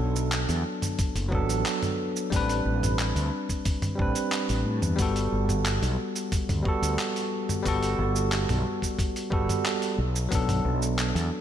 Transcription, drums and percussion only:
0.16 cabasa
0.32 clap, open hi-hat, cabasa
0.49 open hi-hat, cabasa
0.82 mid tom, open hi-hat, cabasa
0.99 kick, open hi-hat, cabasa
1.16 open hi-hat, cabasa
1.32 kick
1.49 open hi-hat, cabasa
1.66 clap, open hi-hat, cabasa
1.82 mid tom, open hi-hat, cabasa
2.16 cabasa
2.32 kick, open hi-hat, cabasa
2.49 open hi-hat, cabasa
2.83 mid tom, open hi-hat, cabasa
2.99 clap, open hi-hat, cabasa
3.16 open hi-hat, cabasa
3.49 kick, open hi-hat, cabasa
3.65 kick, open hi-hat, cabasa
3.82 mid tom, open hi-hat, cabasa
3.99 kick
4.15 open hi-hat, cabasa
4.32 clap, open hi-hat, cabasa
4.49 open hi-hat, cabasa
4.82 mid tom, cabasa
4.99 kick, open hi-hat, cabasa
5.16 open hi-hat, cabasa
5.49 mid tom, cabasa
5.65 clap, open hi-hat, cabasa
5.83 open hi-hat, cabasa
6.16 open hi-hat, cabasa
6.32 kick, open hi-hat, cabasa
6.49 mid tom, open hi-hat, cabasa
6.65 kick
6.83 open hi-hat, cabasa
6.99 clap, open hi-hat, cabasa
7.16 open hi-hat, cabasa
7.49 mid tom, cabasa
7.65 kick, open hi-hat, cabasa
7.83 open hi-hat, cabasa
8.16 cabasa
8.32 clap, open hi-hat, cabasa
8.49 mid tom, open hi-hat, cabasa
8.82 kick, open hi-hat, cabasa
8.99 kick, open hi-hat, cabasa
9.16 open hi-hat, cabasa
9.32 kick
9.49 mid tom, open hi-hat, cabasa
9.65 clap, open hi-hat, cabasa
9.82 open hi-hat, cabasa
10.16 cabasa
10.32 kick, open hi-hat, cabasa
10.49 mid tom, open hi-hat, cabasa
10.82 cabasa
10.99 clap, open hi-hat, cabasa
11.16 open hi-hat, cabasa

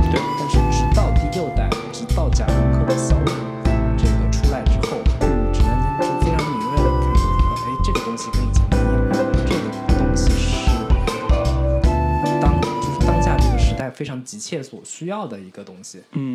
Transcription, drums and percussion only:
0.01 cross-stick
0.16 cross-stick, closed hi-hat
0.37 closed hi-hat
0.54 kick, closed hi-hat
0.92 kick, closed hi-hat
1.16 kick, closed hi-hat
1.32 closed hi-hat
1.72 cross-stick, closed hi-hat
2.09 closed hi-hat
2.33 kick
2.48 kick, closed hi-hat
2.90 closed hi-hat
3.10 kick
3.27 cross-stick, closed hi-hat
3.65 kick, closed hi-hat
4.03 kick, closed hi-hat
4.43 kick, closed hi-hat
4.66 kick
4.83 cross-stick, closed hi-hat
5.06 kick, cross-stick
5.21 closed hi-hat
5.60 kick, closed hi-hat
6.02 closed hi-hat
6.22 kick, cross-stick
6.39 cross-stick, closed hi-hat
6.60 closed hi-hat
6.77 kick, closed hi-hat
7.15 kick, closed hi-hat
7.39 kick, closed hi-hat
7.56 closed hi-hat
7.95 cross-stick, closed hi-hat
8.19 cross-stick
8.33 closed hi-hat
8.56 kick
8.72 kick, closed hi-hat
9.13 closed hi-hat
9.34 kick, cross-stick
9.51 cross-stick, closed hi-hat
9.72 closed hi-hat
9.89 kick, closed hi-hat
10.27 kick, closed hi-hat
10.52 closed hi-hat
10.67 kick, closed hi-hat
10.90 kick
11.07 cross-stick, closed hi-hat
11.29 kick, cross-stick
11.45 closed hi-hat
11.84 kick, closed hi-hat, low conga
12.25 closed hi-hat
12.45 kick, high conga
12.61 cross-stick, closed hi-hat, muted conga
12.83 closed hi-hat, muted conga, low conga
12.99 kick, closed hi-hat, high conga
13.39 kick, closed hi-hat
13.62 kick, closed hi-hat, muted conga

